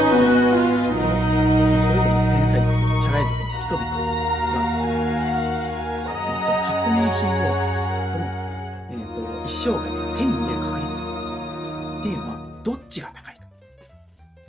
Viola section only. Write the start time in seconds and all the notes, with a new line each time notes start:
Already playing: D#4
0.12 F#4
0.54 F4
0.97 D#4
3.54 F#4
3.96 A#4
6.09 D#5
6.98 C#5
7.93 A#4
8.93 F#3 D#4